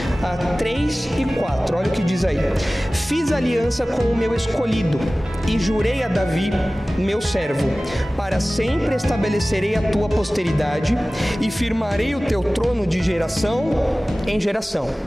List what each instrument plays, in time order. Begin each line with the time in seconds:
0.04 upright bass E1, steel-string acoustic guitar E2, clean electric guitar A4, kick, snare
0.13 snare
0.21 clean electric guitar F#4, snare
0.39 steel-string acoustic guitar E3 A3 B3 E4, clean electric guitar G#4, kick, snare, hi-hat pedal
0.57 steel-string acoustic guitar B3 E4, clean electric guitar A4, snare
0.75 upright bass B1, steel-string acoustic guitar A2, clean electric guitar B4, kick, snare
0.86 snare
0.94 clean electric guitar E4, snare
1.12 steel-string acoustic guitar E3 A3 B3 E4, clean electric guitar A4, kick, snare, hi-hat pedal
1.29 steel-string acoustic guitar B3 E4, clean electric guitar C#5, snare
1.48 upright bass B1, steel-string acoustic guitar B2, clean electric guitar D#5, kick, snare
1.58 snare
1.66 clean electric guitar F#4, snare
1.83 steel-string acoustic guitar D#3 A3 B3 F#4, clean electric guitar A4, kick, snare, hi-hat pedal
2.01 steel-string acoustic guitar B3 F#4, clean electric guitar C#5, snare
2.19 upright bass F#1, steel-string acoustic guitar G#2, clean electric guitar D#5, kick, snare
2.30 snare
2.38 clean electric guitar E5, snare
2.56 steel-string acoustic guitar F#2, clean electric guitar D#5, kick, snare, hi-hat pedal
2.67 clean electric guitar C#5
2.74 snare
2.79 clean electric guitar A4
2.92 upright bass E2, steel-string acoustic guitar E2, clean electric guitar G#4, kick, snare
3.01 snare
3.09 clean electric guitar B4, snare
3.28 steel-string acoustic guitar E3 G#3 B3 E4, clean electric guitar D5, kick, snare, hi-hat pedal
3.46 clean electric guitar C#5, snare
3.63 upright bass C#2, steel-string acoustic guitar B2, clean electric guitar B4, kick, snare
3.73 snare
3.81 clean electric guitar E4, snare
3.99 upright bass B1, steel-string acoustic guitar E3 G#3 B3 E4, clean electric guitar G#4, kick, snare, hi-hat pedal
4.18 steel-string acoustic guitar B3 E4, clean electric guitar B4, snare
4.36 upright bass A1, steel-string acoustic guitar A2, pedal steel guitar C#5 E5, clean electric guitar C#5, kick, snare
4.46 snare
4.54 snare
4.72 steel-string acoustic guitar E3 A3 C#4 E4, kick, snare, hi-hat pedal
4.90 snare
5.08 upright bass E1, steel-string acoustic guitar E2, kick, snare
5.16 snare
5.25 clean electric guitar E4, snare
5.43 steel-string acoustic guitar E3 A3 C#4 E4, clean electric guitar A4, kick, snare, hi-hat pedal
5.61 steel-string acoustic guitar C#4 E4, clean electric guitar C#5, snare
5.79 upright bass B1, steel-string acoustic guitar B2, pedal steel guitar B4 E5, clean electric guitar D#5, kick, snare
5.88 snare
5.97 clean electric guitar E5, snare
6.02 pedal steel guitar D#5
6.15 steel-string acoustic guitar B2 D#3 C#4 F#4, clean electric guitar F#5, kick, snare, hi-hat pedal
6.33 clean electric guitar G5, snare
6.52 upright bass C#2, steel-string acoustic guitar G#2, clean electric guitar F#5, kick, snare
6.61 snare
6.70 clean electric guitar B4, snare
6.88 upright bass D#2, steel-string acoustic guitar F#2, clean electric guitar D#5, kick, snare, hi-hat pedal
7.05 clean electric guitar F#5, snare
7.24 steel-string acoustic guitar E2, upright bass E2, pedal steel guitar B4 D#5, clean electric guitar G#5, kick, snare
7.32 snare
7.41 clean electric guitar A5, snare
7.46 pedal steel guitar E5
7.59 steel-string acoustic guitar E3 G#3 B3 E4, clean electric guitar B5, kick, snare, hi-hat pedal
7.77 steel-string acoustic guitar B3 E4, clean electric guitar C6, snare
7.95 upright bass C#2, steel-string acoustic guitar B2, clean electric guitar B5, kick, snare
8.05 snare
8.13 snare
8.31 upright bass B1, steel-string acoustic guitar E3 G#3 B3 E4, kick, snare, hi-hat pedal
8.50 clean electric guitar D#5, snare
8.67 upright bass A1, steel-string acoustic guitar A2, pedal steel guitar B4 E5, clean electric guitar E5, kick, snare
8.77 snare
8.86 clean electric guitar F#5, snare
8.93 pedal steel guitar C#5
9.03 upright bass A1, steel-string acoustic guitar E3 A3 C#4 E4, clean electric guitar G#5, kick, snare, hi-hat pedal
9.22 clean electric guitar B5, snare
9.39 upright bass G#1, steel-string acoustic guitar E2, clean electric guitar A5, kick, snare
9.49 snare
9.58 snare
9.74 upright bass F#1, steel-string acoustic guitar E3 A3 C#4 E4, kick, snare, hi-hat pedal
9.93 steel-string acoustic guitar C#4 E4, snare
10.11 steel-string acoustic guitar E2, upright bass E2, clean electric guitar C5, kick, snare, crash
10.22 clean electric guitar D5
10.29 snare
10.36 clean electric guitar C5
10.47 steel-string acoustic guitar E3 G#3 B3 E4, clean electric guitar C5, pedal steel guitar C#5 E5, kick, snare, hi-hat pedal
10.58 clean electric guitar D5
10.66 snare
10.71 pedal steel guitar B4, clean electric guitar C5, snare
10.83 upright bass B1, steel-string acoustic guitar B2, clean electric guitar C5, kick, snare
10.96 clean electric guitar D5
11.02 snare
11.09 clean electric guitar C5
11.20 steel-string acoustic guitar E3 G#3 B3 E4, clean electric guitar B4, kick, snare, hi-hat pedal
11.38 steel-string acoustic guitar B3 E4, snare
11.56 upright bass E2, steel-string acoustic guitar E2, kick, snare
11.74 snare
11.83 snare
11.91 steel-string acoustic guitar E3 G#3 B3 E4, kick, snare, hi-hat pedal
12.10 steel-string acoustic guitar B3 E4, snare
12.18 snare
12.28 upright bass B1, steel-string acoustic guitar F#2, kick, snare
12.46 snare
12.63 steel-string acoustic guitar G#2, kick, snare, hi-hat pedal
12.82 snare
12.99 upright bass A1, steel-string acoustic guitar A2, pedal steel guitar B4 E5, kick, snare
13.18 snare
13.25 pedal steel guitar C#5
13.35 steel-string acoustic guitar E3 A3 C#4 E4, kick, snare, hi-hat pedal
13.54 snare
13.64 snare
13.71 upright bass E1, steel-string acoustic guitar E2, kick, snare
13.91 snare
14.08 steel-string acoustic guitar E3 A3 C#4 E4, kick, snare, hi-hat pedal
14.27 snare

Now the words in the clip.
ah, 3 e 4. Olha o que diz aí: Fiz aliança com o meu escolhido e jurei a Davi, meu servo: Para sempre estabelecerei a tua posteridade e firmarei o teu trono de geração em geração.